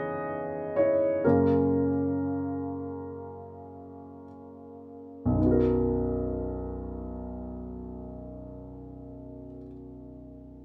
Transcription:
0.00 1.25 C#3 soft
0.00 1.26 E3 soft
0.00 1.26 B3 medium
0.00 1.26 D#4 soft
0.00 0.78 E4 medium
0.00 0.74 G#4 medium
0.00 1.26 B4 medium
0.00 0.76 C#5 medium
0.00 0.72 D#5 medium
0.76 1.22 E4 soft
0.76 1.25 C#5 medium
1.24 1.89 F#2 soft
1.24 1.89 C#3 soft
1.24 1.89 A#3 soft
1.24 4.25 C#4 soft
1.24 4.24 A#4 medium
5.25 9.46 B1 soft
5.31 9.51 F#2 soft
5.36 9.56 D#3 soft
5.41 9.61 B3 soft
5.46 9.66 F#4 soft
5.51 9.71 A#4 soft

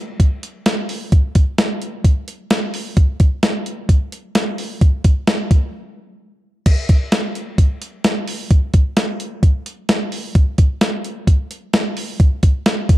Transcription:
0.20 kick medium
0.20 closed hi-hat medium
0.43 closed hi-hat medium
0.66 snare loud
0.66 closed hi-hat medium
0.89 open hi-hat medium
1.12 kick loud
1.12 closed hi-hat medium
1.35 kick medium
1.35 closed hi-hat medium
1.58 snare loud
1.58 closed hi-hat medium
1.82 closed hi-hat medium
2.04 kick medium
2.04 closed hi-hat medium
2.28 closed hi-hat medium
2.50 snare loud
2.50 closed hi-hat medium
2.74 open hi-hat medium
2.97 kick loud
2.97 closed hi-hat medium
3.20 kick medium
3.20 closed hi-hat medium
3.43 snare loud
3.43 closed hi-hat medium
3.66 closed hi-hat medium
3.89 kick medium
3.89 closed hi-hat medium
4.12 closed hi-hat medium
4.35 snare loud
4.35 closed hi-hat medium
4.58 open hi-hat medium
4.81 kick loud
4.81 closed hi-hat medium
5.04 kick medium
5.04 closed hi-hat medium
5.27 snare loud
5.27 closed hi-hat medium
5.51 kick loud
5.51 closed hi-hat medium
6.66 kick loud
6.66 closed hi-hat medium
6.66 crash loud
6.89 kick medium
6.89 closed hi-hat medium
7.12 snare loud
7.12 closed hi-hat medium
7.35 closed hi-hat medium
7.58 kick medium
7.58 closed hi-hat medium
7.82 closed hi-hat medium
8.04 snare loud
8.04 closed hi-hat medium
8.28 open hi-hat medium
8.51 kick loud
8.51 closed hi-hat medium
8.74 kick medium
8.74 closed hi-hat medium
8.97 snare loud
8.97 closed hi-hat medium
9.20 closed hi-hat medium
9.43 kick medium
9.43 closed hi-hat medium
9.66 closed hi-hat medium
9.89 snare loud
9.89 closed hi-hat medium
10.12 open hi-hat medium
10.35 kick loud
10.35 closed hi-hat medium
10.58 kick medium
10.58 closed hi-hat medium
10.81 snare loud
10.81 closed hi-hat medium
11.05 closed hi-hat medium
11.27 kick medium
11.27 closed hi-hat medium
11.51 closed hi-hat medium
11.73 snare loud
11.73 closed hi-hat medium
11.97 open hi-hat medium
12.20 kick loud
12.20 closed hi-hat medium
12.43 kick medium
12.43 closed hi-hat medium
12.66 snare loud
12.66 closed hi-hat medium
12.89 kick loud
12.89 closed hi-hat medium

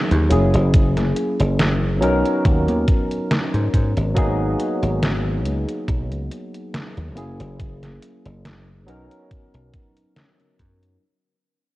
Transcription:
0.00 0.22 F#3 medium
0.00 0.22 A#3 medium
0.00 0.23 B3 medium
0.00 0.23 D#4 medium
0.00 0.23 G#4 loud
0.11 0.33 D#2 medium
0.11 closed hi-hat soft
0.29 0.50 F#1 medium
0.29 1.93 F#3 medium
0.29 1.94 A#3 medium
0.29 1.94 C#4 medium
0.29 1.95 E4 medium
0.29 1.95 G#4 medium
0.29 closed hi-hat medium
0.54 1.12 F#1 medium
0.54 closed hi-hat medium
0.74 kick loud
0.74 closed hi-hat medium
0.97 snare soft
0.97 closed hi-hat soft
1.16 closed hi-hat medium
1.40 2.02 F#1 loud
1.40 closed hi-hat medium
1.59 snare loud
1.59 closed hi-hat medium
2.01 2.22 B1 loud
2.01 4.08 F#3 medium
2.01 4.08 B3 medium
2.01 4.08 C#4 medium
2.01 4.09 D#4 medium
2.01 4.09 A#4 loud
2.01 closed hi-hat medium
2.26 closed hi-hat medium
2.45 2.65 D#2 medium
2.45 kick loud
2.45 closed hi-hat medium
2.68 2.85 D#2 medium
2.68 closed hi-hat soft
2.88 kick loud
2.88 closed hi-hat medium
3.11 closed hi-hat medium
3.31 snare loud
3.31 closed hi-hat medium
3.54 3.71 G#2 medium
3.54 closed hi-hat soft
3.74 3.93 G#2 medium
3.74 kick medium
3.74 closed hi-hat medium
3.97 4.54 G#1 medium
3.97 closed hi-hat medium
4.15 7.08 F#3 medium
4.15 7.08 A#3 medium
4.15 7.09 B3 medium
4.15 7.09 D#4 medium
4.15 7.09 G#4 loud
4.15 kick loud
4.15 closed hi-hat medium
4.60 closed hi-hat medium
4.82 5.45 G#1 loud
4.82 closed hi-hat medium
5.03 snare loud
5.03 closed hi-hat medium
5.45 5.65 C#2 loud
5.45 closed hi-hat medium
5.69 closed hi-hat medium
5.88 6.11 B1 medium
5.88 kick loud
5.88 closed hi-hat medium
6.11 6.28 C#2 medium
6.11 closed hi-hat soft
6.31 closed hi-hat medium
6.54 closed hi-hat medium
6.74 snare loud
6.74 closed hi-hat medium
6.97 7.17 D#2 medium
6.97 closed hi-hat soft
7.15 7.36 F#1 medium
7.15 8.79 F#3 medium
7.15 8.80 A#3 medium
7.15 8.80 C#4 medium
7.15 8.80 E4 medium
7.15 8.81 G#4 medium
7.15 closed hi-hat medium
7.40 7.97 F#1 medium
7.40 closed hi-hat medium
7.60 kick loud
7.60 closed hi-hat medium
7.83 snare soft
7.83 closed hi-hat soft
8.02 closed hi-hat medium
8.26 8.88 F#1 loud
8.26 closed hi-hat medium
8.45 snare loud
8.45 closed hi-hat medium
8.87 9.08 B1 loud
8.87 10.94 F#3 medium
8.87 10.94 B3 medium
8.87 10.94 C#4 medium
8.87 10.95 D#4 medium
8.87 10.95 A#4 loud
8.87 closed hi-hat medium
9.11 closed hi-hat medium
9.31 kick loud
9.31 closed hi-hat medium
9.54 9.71 B1 medium
9.54 closed hi-hat soft
9.74 kick loud
9.74 closed hi-hat medium
9.97 closed hi-hat soft
10.17 snare loud
10.17 closed hi-hat medium
10.40 closed hi-hat soft
10.59 10.96 F#2 medium
10.59 kick medium
10.59 closed hi-hat medium
10.83 closed hi-hat soft

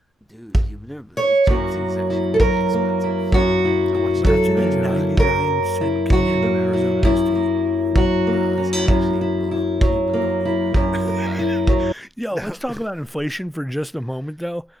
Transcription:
0.55 kick medium
1.17 1.50 C#5 medium
1.47 3.33 F#2 medium
1.47 2.41 F#3 soft
1.47 2.73 A#3 soft
1.47 2.10 E4 soft
1.47 2.33 F#4 soft
1.47 kick medium
2.10 3.03 E4 soft
2.34 2.40 A4 medium
2.40 4.25 F#3 medium
2.40 3.33 A#4 medium
2.40 kick medium
2.74 4.57 A#3 soft
3.04 3.64 E4 soft
3.32 5.18 F#2 medium
3.32 4.26 F#4 medium
3.32 kick medium
3.65 3.94 E4 soft
3.95 4.88 E4 soft
4.25 6.11 F#3 medium
4.25 5.19 A4 medium
4.25 kick medium
4.57 6.42 A#3 soft
4.88 5.21 E4 soft
5.17 7.04 F#2 medium
5.17 6.12 A#4 medium
5.17 kick medium
5.81 6.73 E4 soft
6.10 7.95 F#3 medium
6.10 7.66 F#4 medium
6.10 kick medium
6.43 7.35 A#3 soft
6.73 7.04 E4 soft
7.03 8.88 F#2 medium
7.03 8.57 E4 medium
7.03 kick medium
7.35 8.27 A#3 soft
7.96 9.81 F#3 medium
7.96 10.45 F#4 medium
7.96 kick medium
8.27 10.13 A#3 soft
8.57 8.73 C#4 soft
8.73 8.88 E4 soft
8.88 10.75 F#2 medium
8.88 9.21 E4 soft
8.88 kick medium
9.21 9.51 E4 soft
9.51 10.45 E4 soft
9.81 11.68 F#3 medium
9.81 kick medium
10.13 11.93 A#3 soft
10.45 10.75 E4 soft
10.74 11.93 F#2 medium
10.74 11.37 E4 medium
10.74 kick medium
11.08 11.93 A#4 soft
11.39 11.93 E4 soft
11.67 11.93 F#3 medium
11.67 kick medium

